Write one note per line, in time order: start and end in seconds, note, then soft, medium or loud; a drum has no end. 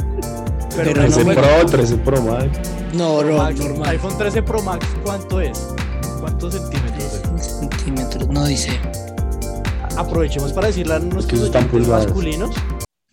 0.00 0.48 G1 loud
0.00 0.20 A#3 medium
0.00 2.85 A#3 medium
0.00 0.20 D4 medium
0.00 0.20 F4 medium
0.00 2.85 G4 medium
0.00 0.20 A4 loud
0.00 1.39 F5 medium
0.00 2.85 A5 medium
0.00 riser medium
0.22 1.41 A#3 medium
0.22 1.41 D4 medium
0.22 1.41 F4 medium
0.22 1.41 A4 loud
0.22 0.35 D5 loud
0.22 open hi-hat medium
0.22 mid tom medium
0.22 cabasa loud
0.36 cabasa soft
0.46 0.91 D2 medium
0.46 0.59 C5 medium
0.46 kick loud
0.46 mid tom medium
0.46 cabasa medium
0.60 0.66 G5 loud
0.60 cabasa soft
0.71 0.78 C5 loud
0.71 open hi-hat medium
0.71 mid tom medium
0.71 cabasa loud
0.85 cabasa soft
0.95 kick loud
0.95 mid tom medium
0.95 cabasa medium
1.08 1.18 D5 loud
1.19 1.31 A#4 medium
1.19 mid tom medium
1.19 open hi-hat medium
1.19 mid tom medium
1.19 cabasa loud
1.33 cabasa soft
1.43 1.76 G1 medium
1.43 2.14 A#3 medium
1.43 2.14 D4 medium
1.43 2.14 F4 medium
1.43 1.51 G4 medium
1.43 2.14 A4 loud
1.43 2.87 G5 medium
1.43 kick loud
1.43 mid tom medium
1.43 cabasa medium
1.57 mid tom medium
1.57 cabasa soft
1.67 1.81 D5 loud
1.67 open hi-hat medium
1.67 mid tom medium
1.67 cabasa loud
1.81 2.89 G1 loud
1.81 mid tom medium
1.81 cabasa soft
1.92 2.04 C5 medium
1.92 kick loud
1.92 mid tom medium
1.92 mid tom loud
1.92 cabasa medium
2.05 2.11 G5 loud
2.05 mid tom medium
2.05 cabasa soft
2.16 2.89 A#3 medium
2.16 2.89 D4 medium
2.16 2.89 F4 medium
2.16 2.89 A4 medium
2.16 2.23 C5 loud
2.16 open hi-hat medium
2.16 mid tom loud
2.16 cabasa loud
2.29 mid tom medium
2.29 cabasa soft
2.40 kick loud
2.40 mid tom loud
2.40 cabasa medium
2.47 mid tom medium
2.54 2.63 D5 loud
2.54 mid tom medium
2.54 cabasa soft
2.59 mid tom medium
2.64 2.77 A#4 medium
2.64 open hi-hat medium
2.64 mid tom loud
2.64 cabasa loud
2.71 mid tom medium
2.78 mid tom medium
2.78 cabasa soft
2.83 mid tom medium
3.37 4.35 C2 loud
3.37 4.07 A#3 medium
3.37 4.07 D4 medium
3.37 4.07 F4 medium
3.37 3.44 G4 medium
3.37 4.07 G4 medium
3.37 7.20 A#4 medium
3.37 7.20 D5 medium
3.37 12.85 F5 medium
3.37 5.29 C6 medium
3.37 kick loud
3.37 cabasa soft
3.51 cabasa soft
3.61 3.74 D5 loud
3.61 open hi-hat loud
3.61 cabasa medium
3.75 high conga medium
3.75 cabasa soft
3.85 3.98 C5 medium
3.85 kick loud
3.85 clap loud
3.85 cabasa medium
3.99 4.05 G5 loud
4.10 5.28 A#3 medium
4.10 5.28 D4 medium
4.10 5.28 F4 medium
4.10 5.28 G4 loud
4.10 4.17 C5 loud
4.10 open hi-hat medium
4.10 low conga loud
4.10 cabasa medium
4.24 cabasa soft
4.34 4.78 G1 medium
4.34 kick loud
4.34 mid tom medium
4.34 cabasa medium
4.47 4.57 D5 loud
4.47 low conga loud
4.47 cabasa soft
4.58 4.70 A#4 medium
4.58 open hi-hat medium
4.58 cabasa medium
4.72 high conga medium
4.72 cabasa soft
4.82 4.90 G4 medium
4.82 kick loud
4.82 clap loud
4.82 cabasa medium
4.95 low conga loud
5.06 5.19 D5 loud
5.06 mid tom medium
5.06 open hi-hat loud
5.06 cabasa medium
5.20 cabasa soft
5.30 5.64 C2 loud
5.30 6.01 A#3 medium
5.30 6.01 D4 medium
5.30 6.01 F4 medium
5.30 6.01 G4 loud
5.30 5.43 C5 medium
5.30 7.22 D6 medium
5.30 kick loud
5.30 cabasa medium
5.44 5.50 G5 loud
5.44 cabasa soft
5.55 5.62 C5 loud
5.55 open hi-hat medium
5.55 cabasa loud
5.68 6.85 C2 loud
5.68 cabasa soft
5.79 kick loud
5.79 clap loud
5.79 mid tom medium
5.79 cabasa medium
5.92 6.02 D5 loud
6.03 7.22 A#3 medium
6.03 7.22 D4 medium
6.03 7.22 F4 medium
6.03 7.22 G4 medium
6.03 6.15 A#4 medium
6.03 open hi-hat medium
6.03 low conga loud
6.03 cabasa loud
6.17 cabasa soft
6.27 6.35 G4 medium
6.27 kick loud
6.27 cabasa medium
6.41 cabasa soft
6.51 6.64 D5 loud
6.51 open hi-hat medium
6.51 cabasa loud
6.65 cabasa soft
6.75 6.88 C5 medium
6.75 kick loud
6.75 clap loud
6.75 mid tom medium
6.75 high conga medium
6.75 low conga medium
6.75 cabasa medium
6.89 6.95 G5 loud
6.89 high conga loud
7.00 7.19 G1 loud
7.00 7.07 C5 loud
7.00 mid tom medium
7.00 open hi-hat medium
7.00 cabasa loud
7.14 cabasa soft
7.24 8.23 G1 medium
7.24 7.94 A#3 medium
7.24 7.94 D4 medium
7.24 7.94 F4 medium
7.24 7.94 A4 loud
7.24 11.07 G5 medium
7.24 kick loud
7.24 cabasa medium
7.38 7.47 D5 loud
7.38 cabasa soft
7.48 7.60 A#4 medium
7.48 open hi-hat medium
7.48 cabasa loud
7.62 high conga medium
7.62 cabasa soft
7.72 7.80 G4 medium
7.72 kick loud
7.72 clap loud
7.72 cabasa medium
7.97 9.15 A#3 medium
7.97 9.15 D4 medium
7.97 9.15 F4 medium
7.97 9.15 A4 loud
7.97 8.10 D5 loud
7.97 open hi-hat medium
7.97 low conga loud
7.97 cabasa medium
8.11 cabasa soft
8.21 8.66 D2 medium
8.21 8.33 C5 medium
8.21 kick loud
8.21 mid tom medium
8.21 cabasa medium
8.34 8.40 G5 loud
8.34 low conga medium
8.34 cabasa soft
8.45 8.52 C5 loud
8.45 open hi-hat medium
8.45 cabasa loud
8.59 high conga loud
8.59 cabasa soft
8.69 kick loud
8.69 clap loud
8.69 cabasa medium
8.83 8.92 D5 loud
8.83 low conga loud
8.94 9.06 A#4 medium
8.94 mid tom medium
8.94 open hi-hat medium
8.94 cabasa loud
9.07 cabasa soft
9.18 9.51 G1 medium
9.18 9.88 A#3 medium
9.18 9.88 D4 medium
9.18 9.88 F4 medium
9.18 9.25 G4 medium
9.18 9.88 A4 medium
9.18 kick loud
9.18 cabasa medium
9.32 cabasa soft
9.41 9.55 D5 loud
9.41 open hi-hat medium
9.41 high conga medium
9.41 cabasa loud
9.56 10.72 G1 loud
9.56 cabasa soft
9.66 9.78 C5 medium
9.66 kick loud
9.66 clap loud
9.66 mid tom medium
9.66 cabasa medium
9.79 9.85 G5 loud
9.90 11.09 A#3 medium
9.90 11.09 D4 medium
9.90 11.09 F4 medium
9.90 11.09 A4 medium
9.90 9.97 C5 loud
9.90 open hi-hat medium
9.90 low conga loud
9.90 cabasa loud
10.04 cabasa soft
10.15 kick loud
10.15 cabasa medium
10.28 10.37 D5 loud
10.28 cabasa soft
10.38 10.51 G4 loud
10.38 open hi-hat medium
10.38 cabasa loud
10.53 cabasa soft
10.62 10.75 C5 loud
10.62 kick loud
10.62 clap loud
10.62 mid tom loud
10.62 high conga medium
10.62 low conga medium
10.62 cabasa medium
10.77 high conga loud
10.77 cabasa soft
10.87 11.06 D2 loud
10.87 10.94 F4 loud
10.87 mid tom loud
10.87 open hi-hat medium
10.87 cabasa medium
11.01 cabasa soft
11.11 12.10 C2 loud
11.11 11.81 A#3 medium
11.11 11.81 D4 medium
11.11 11.81 F4 medium
11.11 11.18 G4 medium
11.11 11.81 G4 loud
11.11 12.85 A#4 medium
11.11 12.85 D5 medium
11.11 12.85 C6 medium
11.11 kick loud
11.11 cabasa medium
11.25 cabasa soft
11.35 11.48 D5 loud
11.35 open hi-hat medium
11.35 cabasa medium
11.49 high conga medium
11.49 cabasa soft
11.59 11.72 C5 medium
11.59 kick loud
11.59 clap loud
11.59 cabasa medium
11.73 11.79 G5 loud
11.84 12.85 A#3 medium
11.84 12.85 D4 medium
11.84 12.85 F4 medium
11.84 12.85 G4 loud
11.84 11.91 C5 loud
11.84 open hi-hat medium
11.84 low conga loud
11.84 cabasa medium
11.98 cabasa soft
12.08 12.53 G1 medium
12.08 kick loud
12.08 mid tom medium
12.08 cabasa medium
12.21 12.31 D5 loud
12.21 low conga medium
12.21 cabasa soft
12.32 12.44 A#4 medium
12.32 open hi-hat medium
12.32 cabasa medium
12.45 high conga medium
12.45 cabasa soft
12.56 12.64 G4 medium
12.56 kick loud
12.56 clap loud
12.56 cabasa medium
12.70 low conga loud
12.80 12.85 D5 loud
12.80 mid tom loud
12.80 open hi-hat medium
12.80 cabasa loud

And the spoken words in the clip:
Pero Pero no, 13 bueno, Pro, 13 Pro Max. No, Pro no, Max, normal. iPhone 13 Pro Max, ¿cuánto es? ¿Cuántos centímetros es? 13 centímetros, no dice, Aprovechemos para decirle a nuestros en oyentes pulgadas. masculinos,